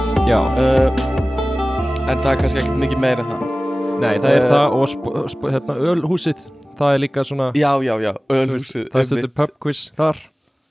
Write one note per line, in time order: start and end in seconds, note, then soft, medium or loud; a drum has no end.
0.00 0.14 A#1 loud
0.00 0.15 A3 medium
0.00 1.75 A#3 medium
0.00 1.75 D4 medium
0.00 0.16 A4 medium
0.00 closed hi-hat medium
0.10 closed hi-hat medium
0.16 0.75 C2 loud
0.16 1.77 C3 medium
0.16 1.77 G3 medium
0.16 1.34 G4 medium
0.16 3.38 E5 medium
0.16 kick loud
0.77 1.16 C2 loud
0.77 kick loud
0.97 snare loud
1.18 1.76 C2 loud
1.18 kick medium
1.38 1.57 A4 medium
1.59 1.78 G4 medium
1.79 2.37 D2 loud
1.79 3.39 D3 medium
1.79 3.39 A3 medium
1.79 3.39 C4 medium
1.79 5.00 F4 medium
1.79 2.96 F4 medium
2.39 2.98 D2 loud
2.39 kick loud
2.60 snare loud
3.41 5.01 G3 medium
3.41 5.01 D4 medium
3.41 4.59 D4 medium
3.41 5.01 A4 medium
3.41 5.01 A#4 medium
4.63 4.82 E4 medium
4.83 5.02 D4 medium
5.03 6.63 A3 medium
5.03 8.24 A#3 medium
5.03 8.24 D4 medium
5.03 6.20 F4 medium
6.25 6.44 G4 medium
6.45 6.64 A4 medium
6.65 8.26 C3 medium
6.65 8.26 G3 medium
6.65 7.83 G4 medium
6.65 9.86 E5 medium
7.87 8.06 A4 medium
8.07 8.26 G4 medium
8.27 9.88 D3 medium
8.27 9.88 A3 medium
8.27 9.88 C4 medium
8.27 9.88 F4 medium
8.27 9.45 F4 medium